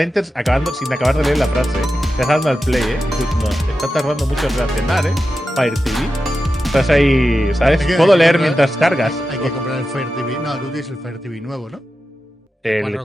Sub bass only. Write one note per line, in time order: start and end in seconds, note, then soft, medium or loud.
0.46 0.62 A#1 medium
1.16 1.53 A#1 medium
1.55 1.72 A#1 loud
1.75 2.01 A#1 loud
2.03 2.18 D#1 loud
2.73 3.10 D#1 loud
3.12 3.29 D#1 loud
3.31 3.61 D#2 loud
3.60 3.75 F#1 loud
4.30 4.67 F#1 loud
4.69 4.86 F#1 loud
4.89 5.15 F#2 loud
5.17 5.32 D1 medium
5.86 6.24 D1 loud
6.26 6.43 D1 medium
6.45 6.72 D1 loud
6.74 7.87 A#1 loud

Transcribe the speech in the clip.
enter acabando sin acabar de leer la frase, ¿eh? Le está dando al play, ¿eh? Y como diciendo, está tardando mucho en reaccionar, ¿eh? Fire TV. Estás ahí, ¿sabes? Que- Puedo leer comprar- mientras cargas. Hay que comprar el Fire TV. No, tú tienes el Fire TV nuevo, ¿no? El 4K.